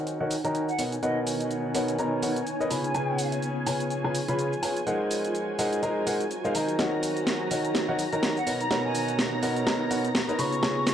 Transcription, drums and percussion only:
0.07 closed hi-hat, cabasa
0.31 open hi-hat, cabasa
0.45 closed hi-hat, cabasa
0.55 closed hi-hat, cabasa
0.69 cabasa
0.79 open hi-hat, cabasa
0.92 closed hi-hat, cabasa
1.03 closed hi-hat, cabasa
1.27 open hi-hat, cabasa
1.41 closed hi-hat, cabasa
1.51 closed hi-hat, cabasa
1.75 open hi-hat, cabasa
1.88 closed hi-hat, cabasa
1.99 closed hi-hat, cabasa
2.23 open hi-hat, cabasa
2.36 closed hi-hat, cabasa
2.47 closed hi-hat, cabasa
2.61 cabasa
2.71 open hi-hat, cabasa
2.84 closed hi-hat, cabasa
2.95 closed hi-hat, cabasa
3.18 open hi-hat, cabasa
3.32 closed hi-hat, cabasa
3.42 closed hi-hat, cabasa
3.67 open hi-hat, cabasa
3.80 closed hi-hat, cabasa
3.90 closed hi-hat, cabasa
4.15 open hi-hat, cabasa
4.28 closed hi-hat, cabasa
4.39 closed hi-hat, cabasa
4.53 cabasa
4.63 open hi-hat, cabasa
4.77 closed hi-hat, cabasa
4.87 closed hi-hat, cabasa
5.11 open hi-hat, cabasa
5.25 closed hi-hat, cabasa
5.35 closed hi-hat, cabasa
5.59 open hi-hat, cabasa
5.73 closed hi-hat, cabasa
5.83 closed hi-hat, cabasa
6.07 open hi-hat, cabasa
6.21 closed hi-hat, cabasa
6.31 closed hi-hat, cabasa
6.45 cabasa
6.55 open hi-hat, cabasa
6.69 closed hi-hat, cabasa
6.79 snare, closed hi-hat, cabasa
7.03 open hi-hat, cabasa
7.17 closed hi-hat, cabasa
7.27 snare, closed hi-hat, cabasa
7.51 open hi-hat, cabasa
7.65 closed hi-hat, cabasa
7.75 snare, closed hi-hat, cabasa
7.99 open hi-hat, cabasa
8.13 closed hi-hat, cabasa
8.23 snare, closed hi-hat, cabasa
8.37 cabasa
8.47 open hi-hat, cabasa
8.61 closed hi-hat, cabasa
8.71 snare, closed hi-hat, cabasa
8.95 open hi-hat, cabasa
9.08 closed hi-hat, cabasa
9.19 snare, closed hi-hat, cabasa
9.43 open hi-hat, cabasa
9.57 closed hi-hat, cabasa
9.67 snare, closed hi-hat, cabasa
9.91 open hi-hat, cabasa
10.05 closed hi-hat, cabasa
10.15 snare, closed hi-hat, cabasa
10.29 cabasa
10.39 open hi-hat, cabasa
10.53 closed hi-hat, cabasa
10.63 snare, closed hi-hat, cabasa
10.87 snare, open hi-hat, cabasa

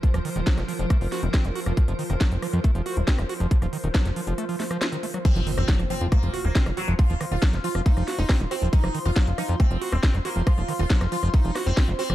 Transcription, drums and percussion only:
0.03 kick, closed hi-hat
0.14 cross-stick, closed hi-hat
0.25 open hi-hat
0.36 closed hi-hat
0.47 kick, snare, closed hi-hat
0.58 cross-stick, snare, closed hi-hat
0.68 open hi-hat
0.79 closed hi-hat
0.90 kick, cross-stick, closed hi-hat
1.01 open hi-hat
1.12 snare, open hi-hat
1.23 closed hi-hat
1.34 kick, cross-stick, snare, closed hi-hat
1.45 closed hi-hat
1.55 open hi-hat
1.66 cross-stick, closed hi-hat
1.77 kick, closed hi-hat
1.88 closed hi-hat
1.99 open hi-hat
2.10 cross-stick, closed hi-hat
2.21 kick, snare, closed hi-hat
2.32 closed hi-hat
2.42 cross-stick, open hi-hat
2.53 closed hi-hat
2.64 kick, closed hi-hat
2.75 closed hi-hat
2.86 cross-stick, open hi-hat
2.97 closed hi-hat
3.08 kick, snare, closed hi-hat
3.19 cross-stick, closed hi-hat
3.29 open hi-hat
3.40 closed hi-hat
3.51 kick, closed hi-hat
3.62 cross-stick, closed hi-hat
3.73 open hi-hat
3.84 closed hi-hat
3.95 kick, cross-stick, snare, closed hi-hat
4.05 snare, closed hi-hat
4.16 open hi-hat
4.27 closed hi-hat
4.38 cross-stick, closed hi-hat
4.49 open hi-hat
4.60 snare, open hi-hat
4.71 cross-stick, closed hi-hat
4.82 snare, closed hi-hat
4.92 closed hi-hat
5.03 open hi-hat
5.14 cross-stick, closed hi-hat
5.25 kick, cross-stick, closed hi-hat, crash
5.36 closed hi-hat
5.47 open hi-hat
5.58 cross-stick, closed hi-hat
5.68 kick, snare, closed hi-hat
5.79 cross-stick, closed hi-hat
5.90 open hi-hat
6.01 closed hi-hat
6.12 kick, cross-stick, closed hi-hat
6.23 closed hi-hat
6.34 cross-stick, open hi-hat
6.45 closed hi-hat
6.55 kick, snare, closed hi-hat
6.66 cross-stick, closed hi-hat
6.77 open hi-hat
6.88 cross-stick
6.99 kick, closed hi-hat
7.10 closed hi-hat
7.21 cross-stick, open hi-hat
7.32 closed hi-hat
7.42 kick, cross-stick, snare, closed hi-hat
7.53 snare, closed hi-hat
7.64 open hi-hat
7.75 cross-stick, closed hi-hat
7.86 kick, closed hi-hat
7.97 cross-stick, closed hi-hat
8.08 snare, open hi-hat
8.19 closed hi-hat
8.29 kick, cross-stick, snare, open hi-hat
8.40 closed hi-hat
8.51 cross-stick, open hi-hat
8.62 closed hi-hat
8.73 kick, closed hi-hat
8.84 cross-stick, closed hi-hat
8.95 open hi-hat
9.05 cross-stick, closed hi-hat
9.16 kick, snare, closed hi-hat
9.27 closed hi-hat
9.38 cross-stick, open hi-hat
9.49 closed hi-hat
9.60 kick, cross-stick, closed hi-hat
9.71 closed hi-hat
9.82 open hi-hat
9.92 cross-stick, closed hi-hat
10.03 kick, snare, closed hi-hat
10.14 cross-stick, closed hi-hat
10.25 open hi-hat
10.47 kick, cross-stick, closed hi-hat
10.58 closed hi-hat
10.69 cross-stick, open hi-hat
10.79 closed hi-hat
10.90 kick, snare, closed hi-hat
11.01 cross-stick, snare, closed hi-hat
11.12 open hi-hat
11.23 cross-stick, closed hi-hat
11.34 kick, closed hi-hat
11.45 closed hi-hat
11.55 cross-stick, snare, open hi-hat
11.66 closed hi-hat
11.77 kick, cross-stick, snare, open hi-hat
11.88 closed hi-hat
11.99 open hi-hat
12.10 cross-stick, closed hi-hat

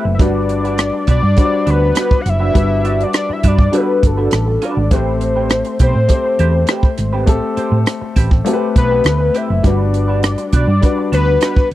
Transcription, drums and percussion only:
0.19 kick, closed hi-hat
0.49 closed hi-hat
0.65 closed hi-hat
0.78 cross-stick, closed hi-hat
1.07 kick, closed hi-hat
1.37 kick, closed hi-hat
1.67 closed hi-hat
1.95 cross-stick, closed hi-hat
2.11 kick
2.26 cross-stick, closed hi-hat
2.55 kick, closed hi-hat
2.85 closed hi-hat
3.01 closed hi-hat
3.13 cross-stick, closed hi-hat
3.43 kick, closed hi-hat
3.58 kick
3.73 closed hi-hat
4.03 kick, closed hi-hat
4.31 cross-stick, closed hi-hat
4.62 closed hi-hat
4.91 kick, closed hi-hat
5.21 closed hi-hat
5.50 cross-stick, closed hi-hat
5.65 closed hi-hat
5.79 kick, closed hi-hat
6.09 kick, closed hi-hat
6.39 closed hi-hat
6.67 cross-stick, closed hi-hat
6.83 kick
6.98 cross-stick, closed hi-hat
7.27 kick, closed hi-hat
7.57 closed hi-hat
7.86 cross-stick, closed hi-hat
8.16 kick, closed hi-hat
8.31 kick
8.46 closed hi-hat
8.76 kick, closed hi-hat
9.04 cross-stick, closed hi-hat
9.35 cross-stick, closed hi-hat
9.64 kick, closed hi-hat
9.94 closed hi-hat
10.23 cross-stick, closed hi-hat
10.38 closed hi-hat
10.53 kick, closed hi-hat
10.83 kick, closed hi-hat
11.13 closed hi-hat
11.41 cross-stick, closed hi-hat
11.56 kick

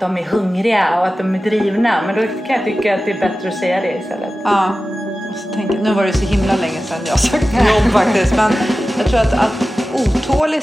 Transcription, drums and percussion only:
6.15 kick, open hi-hat
6.33 kick, open hi-hat
6.42 snare
6.50 snare, open hi-hat
6.60 snare
6.68 open hi-hat
6.87 open hi-hat
7.06 open hi-hat
7.15 kick
7.24 snare, open hi-hat
7.34 snare
7.42 kick, open hi-hat
7.52 snare
7.59 kick, open hi-hat
7.78 kick, open hi-hat
7.88 snare
7.96 snare, open hi-hat
8.06 snare
8.14 open hi-hat
8.24 kick
8.33 snare, open hi-hat
8.50 snare, open hi-hat
8.61 snare
8.69 snare, open hi-hat
8.88 snare, open hi-hat
8.97 snare
9.06 kick, open hi-hat
9.24 kick, open hi-hat
9.33 snare
9.42 snare, open hi-hat
9.52 snare
9.61 snare, open hi-hat
9.78 snare, open hi-hat
9.97 open hi-hat
10.06 kick
10.15 snare, open hi-hat
10.25 snare
10.32 kick, open hi-hat

